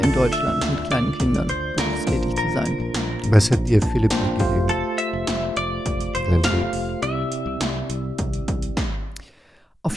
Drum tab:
CC |x---------------|----------------|----------------|----------------|
HH |x-x-x-x-xxx-x-o-|x-x-x-x-xxx-x-o-|x-x-x-x-xxx-x-o-|x-x-x-x-xxxx----|
SD |----o-------o---|----o-------o---|----o-------o---|----o-------o---|
BD |o-------o-----o-|--------o-o---o-|--------o-------|--------o-o-o---|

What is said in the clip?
in Deutschland, mit kleinen Kindern berufstätig zu sein. Was hat dir Philipp mitgegeben in deinem Leben? Auf